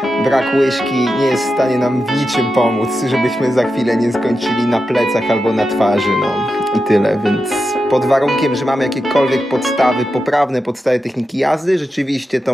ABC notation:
X:1
M:4/4
L:1/16
Q:1/4=117
K:A
V:1 name="Clean electric guitar"
E3 C3 F2 E2 G6 | A2 F6 E2 z6 | z2 A4 B2 A3 F3 ^B2 | G2 G6 F2 G6 |
B2 z4 A B c B A c A A2 z |]
V:2 name="Reed electric piano"
[G,CEG]2 [G,CEG]2 [G,CEG]2 [G,CEG]2 [G,CEG]2 [G,CEG]2 [G,CEG]2 [G,CEG]2 | [A,CEA]2 [A,CEA]2 [A,CEA]2 [A,CEA]2 [A,CEA]2 [A,CEA]2 [A,CEA]2 [A,CEA]2 | [A,CFA]2 [A,CFA]2 [A,CFA]2 [A,CFA]2 [A,CFA]2 [A,CFA]2 [A,CFA]2 [^B,^DF=G^G]2- | [^B,^DF=G^G]2 [B,DFG]2 [B,DFG]2 [B,DFG]2 [B,DFG]2 [B,DFG]2 [B,DFG]2 [B,DFG]2 |
[B,CEA]2 [B,CEA]2 [B,CEA]2 [B,CEA]2 [B,CEA]2 [B,CEA]2 [B,CEA]2 [B,CEA]2 |]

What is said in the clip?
brak łyżki nie jest w stanie nam w niczym pomóc, żebyśmy za chwilę nie skończyli na plecach albo na twarzy, no i tyle, więc pod warunkiem, że mamy jakiekolwiek podstawy, poprawne podstawy techniki jazdy, rzeczywiście to